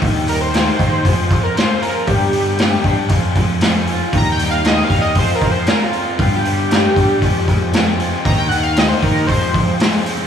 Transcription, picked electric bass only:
\new Staff \with { instrumentName = "Picked electric bass" } { \clef bass \time 4/4 \key f \dorian \tempo 4 = 117 ees,4. ees8 f,8 f,8 r4 | g,4. g,8 f,8 f,4. | ees,4. e,8 f,8 f,8 r4 | g,4. g,8 f,8 f,4. |
ees,4. ees8 f,8 f,8 r4 | }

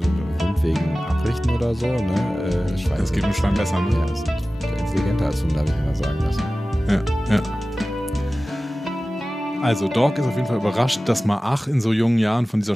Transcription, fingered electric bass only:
\new Staff \with { instrumentName = "Fingered electric bass" } { \clef bass \time 4/4 \key d \major \tempo 4 = 85 d,8. d,16 d8 d,2 g,,8 | bes,,8. bes,,16 f,8 d,8 a,,8 a,,8 bes,,8 c,8 | a,,8. a,,16 a,8 a,,2 cis,8 | r1 | }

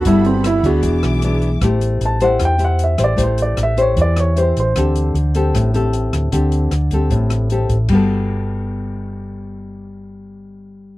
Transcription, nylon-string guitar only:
\new Staff \with { instrumentName = "Nylon-string guitar" } { \time 4/4 \key g \major \tempo 4 = 153 << { <b fis' a'>4. <b d' aes'>4. <b d' gis'>8 r8 | <e' g' c''>4. <e' g' c''>4 <e' g' c''>4 <e' g' c''>8 | <e' g' c''>4. <e' g' c''>4. <e' g' c''>8 r8 | <c' g' a'>4 r8 <c' g' a'>4 <c' g' a'>4. |
<c' g' a'>4 r8 <c' g' a'>4. <c' g' a'>8 r8 | <g b fis' a'>1~ | <g b fis' a'>1 | } \\ { g2 e2 | a2 e2 | a2 e2 | d2 a,2 |
d2 a,2 | r1 | r1 | } >> }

